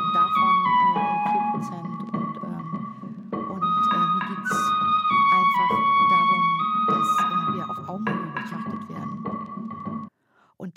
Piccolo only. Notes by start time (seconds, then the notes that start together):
Already playing: D#6
0.35 C#6
0.65 B5
0.95 G#5
3.62 D#6
4.45 F#6
4.50 D#6
5.10 C#6
5.54 B5
5.69 C#6
6.59 D#6